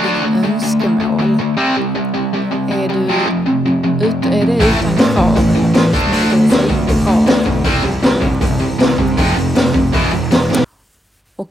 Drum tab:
HH |--------|--------|--------|o-o-o-o-|
SD |--------|--------|--------|--o---o-|
BD |--------|--------|--------|o--oo--o|

HH |o-o-o-o-|o-o-o-o-|o-o-o-o-|
SD |--o---o-|--o---o-|--o---oo|
BD |---oo--o|o--oo--o|o--oo---|